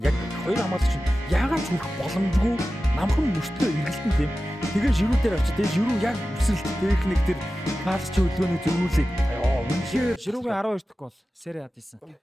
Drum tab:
CC |x-------|--------|--------|--------|
RD |-xxxxxxx|xxxxxxxx|xxxxxxxx|xxxxxxxx|
HH |-------o|p------o|p------o|p------o|
SD |--o---o-|--o---o-|--o---o-|--o---o-|
BD |o--ooo--|-o-oo---|o--ooo--|-o-oo---|

CC |--------|
RD |xxxxxxxx|
HH |p------o|
SD |--o---o-|
BD |o--ooo--|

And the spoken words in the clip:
Яг ингээд хоёр хамгаалагч нь яагаад ч хүрэх боломжгүй намхан мөртлөө эргэлтэн тийм. Тэгээ ширүү дээр очиж тэгээ ширүү яг үсрэлт техник тэр хаалгачийн хөдөлгөөнийг зөрүүлээд ёо үнэхээр ширүүгийн 12 дэх гол сери хад исэн.